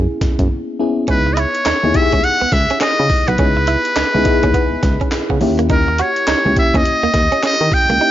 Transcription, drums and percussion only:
0.21 kick, snare, closed hi-hat
0.39 kick, closed hi-hat
1.08 kick, closed hi-hat
1.37 closed hi-hat
1.55 closed hi-hat
1.65 snare, clap, closed hi-hat
1.94 kick, closed hi-hat
2.12 kick, closed hi-hat
2.24 closed hi-hat
2.52 kick, snare, closed hi-hat
2.70 closed hi-hat
2.81 snare, clap, closed hi-hat
3.09 kick, open hi-hat
3.28 closed hi-hat
3.38 kick, closed hi-hat
3.67 closed hi-hat
3.85 closed hi-hat
3.96 snare, clap, closed hi-hat
4.25 kick, closed hi-hat
4.43 kick, closed hi-hat
4.54 kick, closed hi-hat
4.83 kick, snare, closed hi-hat
5.01 kick, closed hi-hat
5.12 snare, clap, closed hi-hat
5.30 kick
5.41 open hi-hat
5.59 closed hi-hat
5.70 kick, closed hi-hat
5.99 closed hi-hat
6.16 closed hi-hat
6.27 snare, clap, closed hi-hat
6.56 kick, closed hi-hat
6.74 kick, closed hi-hat
6.85 closed hi-hat
7.14 kick, snare, closed hi-hat
7.32 closed hi-hat
7.43 snare, clap, closed hi-hat
7.72 kick, open hi-hat
7.90 closed hi-hat

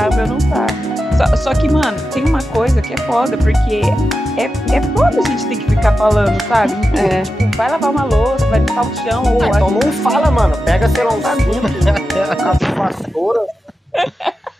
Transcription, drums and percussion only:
0.11 kick, open hi-hat, shaker
0.25 muted conga, high conga, shaker
0.40 shaker
0.55 shaker
0.68 finger snap, open hi-hat, high conga, shaker
0.83 open hi-hat, shaker
0.96 shaker
1.11 high conga, low conga, shaker
1.25 kick, open hi-hat, shaker
1.41 open hi-hat
1.53 kick, high conga, shaker
1.69 muted conga, shaker
1.83 finger snap, open hi-hat, shaker
1.97 open hi-hat, high conga, shaker
2.11 shaker
2.25 kick, open hi-hat, low conga, claves, shaker
2.40 open hi-hat, shaker
2.54 finger snap, high conga, shaker
2.67 muted conga, shaker
2.84 claves, shaker
2.97 finger snap, open hi-hat, high conga, shaker
3.12 open hi-hat, shaker
3.26 shaker
3.40 high conga, low conga, shaker
3.54 kick, open hi-hat, shaker
3.70 open hi-hat
3.82 high conga, shaker
3.98 shaker
4.11 finger snap, open hi-hat, shaker
4.26 open hi-hat, high conga, shaker
4.39 shaker
4.54 open hi-hat, low conga, shaker
4.68 kick, open hi-hat, shaker
4.83 muted conga, high conga, shaker
4.97 shaker
5.12 shaker
5.24 finger snap, open hi-hat, high conga, shaker
5.40 open hi-hat, shaker
5.54 shaker
5.68 high conga, low conga, shaker
5.82 kick, open hi-hat, shaker
5.97 open hi-hat
6.11 kick, high conga, shaker
6.26 muted conga, shaker
6.40 finger snap, open hi-hat, shaker
6.54 open hi-hat, high conga, shaker
6.68 shaker
6.83 kick, open hi-hat, low conga, claves, shaker
6.96 open hi-hat, shaker
7.11 finger snap, high conga, shaker
7.25 muted conga, shaker
7.40 claves, shaker
7.53 finger snap, open hi-hat, high conga, shaker
7.68 open hi-hat, shaker
7.82 shaker
7.97 high conga, low conga, shaker
8.11 kick, open hi-hat, shaker
8.26 open hi-hat
8.39 high conga, shaker
8.54 shaker
8.68 finger snap, open hi-hat, shaker
8.83 open hi-hat, high conga, shaker
8.96 shaker
9.11 open hi-hat, low conga, shaker
9.24 kick, open hi-hat, shaker
9.39 muted conga, high conga, shaker
9.53 shaker
9.68 shaker
9.81 finger snap, open hi-hat, high conga, shaker
9.96 open hi-hat, shaker
10.10 shaker
10.25 high conga, low conga, shaker
10.38 kick, open hi-hat, shaker
10.54 open hi-hat
10.67 kick, high conga, shaker
10.82 muted conga, shaker
10.95 finger snap, open hi-hat, shaker
11.10 open hi-hat, high conga, shaker
11.24 shaker
11.39 kick, open hi-hat, low conga, claves, shaker
11.53 open hi-hat, shaker
11.68 finger snap, high conga, shaker
11.81 muted conga, shaker
11.97 claves, shaker
12.10 finger snap, open hi-hat, high conga, shaker
12.25 open hi-hat, shaker
12.39 shaker
12.53 high conga, low conga, shaker

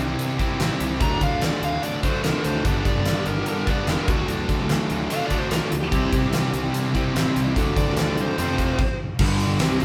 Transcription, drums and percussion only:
0.19 closed hi-hat
0.39 kick, closed hi-hat
0.60 snare, closed hi-hat
0.80 closed hi-hat
1.00 kick, closed hi-hat
1.21 kick, closed hi-hat
1.41 snare, closed hi-hat
1.63 closed hi-hat
1.83 closed hi-hat
2.03 kick, closed hi-hat
2.24 snare, closed hi-hat
2.44 closed hi-hat
2.65 kick, closed hi-hat
2.85 kick, closed hi-hat
3.05 snare, closed hi-hat
3.26 closed hi-hat
3.46 closed hi-hat
3.67 kick, closed hi-hat
3.87 snare, closed hi-hat
4.08 kick, closed hi-hat
4.28 closed hi-hat
4.49 kick, closed hi-hat
4.69 snare, closed hi-hat
4.90 closed hi-hat
5.10 closed hi-hat
5.30 kick, closed hi-hat
5.51 snare, closed hi-hat
5.72 closed hi-hat
5.92 kick, closed hi-hat
6.13 kick, closed hi-hat
6.33 snare, closed hi-hat
6.54 closed hi-hat
6.74 closed hi-hat
6.95 kick, closed hi-hat
7.16 snare, closed hi-hat
7.36 closed hi-hat
7.56 kick, closed hi-hat
7.76 kick, closed hi-hat
7.97 snare, closed hi-hat
8.17 closed hi-hat
8.38 closed hi-hat
8.58 kick, closed hi-hat
8.79 kick, crash
9.19 kick, crash
9.39 open hi-hat
9.59 snare, open hi-hat
9.80 open hi-hat

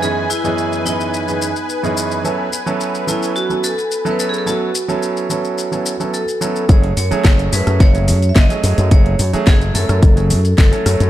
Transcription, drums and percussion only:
0.03 shaker
0.30 shaker
0.45 shaker
0.58 shaker
0.73 shaker
0.86 shaker
1.00 shaker
1.14 shaker
1.28 shaker
1.42 shaker
1.56 shaker
1.70 shaker
1.84 shaker
1.97 shaker
2.11 shaker
2.25 shaker
2.53 shaker
2.67 shaker
2.81 shaker
2.95 shaker
3.08 shaker
3.23 shaker
3.36 shaker
3.50 shaker
3.64 shaker
3.78 shaker
3.91 shaker
4.06 shaker
4.19 shaker
4.34 shaker
4.47 shaker
4.75 shaker
4.89 shaker
5.03 shaker
5.17 shaker
5.30 shaker
5.45 shaker
5.58 shaker
5.72 shaker
5.86 shaker
6.00 shaker
6.14 shaker
6.28 shaker
6.42 shaker
6.56 shaker
6.69 kick, closed hi-hat, shaker
6.84 closed hi-hat
6.97 open hi-hat, shaker
7.12 closed hi-hat, shaker
7.24 kick, snare, closed hi-hat, shaker
7.39 closed hi-hat, shaker
7.53 open hi-hat, shaker
7.67 cross-stick, closed hi-hat, shaker
7.80 kick, snare, closed hi-hat, shaker
7.95 closed hi-hat, shaker
8.08 open hi-hat, shaker
8.22 closed hi-hat, shaker
8.36 kick, snare, closed hi-hat, shaker
8.50 closed hi-hat, shaker
8.64 open hi-hat, shaker
8.78 closed hi-hat, shaker
8.91 kick, closed hi-hat, shaker
9.06 closed hi-hat
9.19 open hi-hat, shaker
9.34 closed hi-hat, shaker
9.47 kick, snare, closed hi-hat, shaker
9.61 closed hi-hat, shaker
9.75 open hi-hat, shaker
9.89 cross-stick, closed hi-hat, shaker
10.03 kick, closed hi-hat, shaker
10.17 closed hi-hat, shaker
10.30 open hi-hat, shaker
10.45 closed hi-hat, shaker
10.58 kick, snare, closed hi-hat, shaker
10.73 closed hi-hat, shaker
10.86 cross-stick, open hi-hat, shaker
11.00 closed hi-hat, shaker

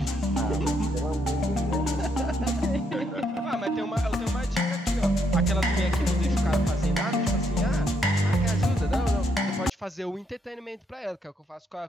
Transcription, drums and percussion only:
0.07 shaker
0.23 shaker
0.37 shaker
0.53 shaker
0.67 shaker
0.83 shaker
0.97 shaker
1.13 shaker
1.27 shaker
1.43 shaker
1.57 shaker
1.73 shaker
1.87 shaker
2.03 shaker
2.17 shaker
2.33 shaker
2.47 shaker
2.63 shaker
3.97 kick, shaker
4.13 cajon slap, shaker
4.27 kick, shaker
4.43 shaker
4.57 finger snap, shaker
4.73 shaker
4.87 cajon slap, shaker
5.03 shaker
5.17 shaker
5.33 shaker
5.47 shaker
5.63 finger snap, shaker
5.77 shaker
5.93 cajon slap, shaker
6.07 shaker
6.23 shaker
6.37 shaker
6.53 cajon slap, shaker
6.67 kick, shaker
6.83 shaker
6.96 finger snap, shaker
7.13 shaker
7.27 kick, cajon slap, shaker
7.43 shaker
7.57 shaker
7.73 shaker
7.87 kick, shaker
8.03 finger snap, shaker
8.17 shaker
8.33 kick, cajon slap, shaker
8.47 shaker
8.63 cajon bass, cajon slap, shaker
8.77 kick, shaker
8.93 cajon slap, shaker
9.07 kick, shaker
9.23 shaker
9.37 finger snap, shaker
9.53 shaker
9.66 cajon slap

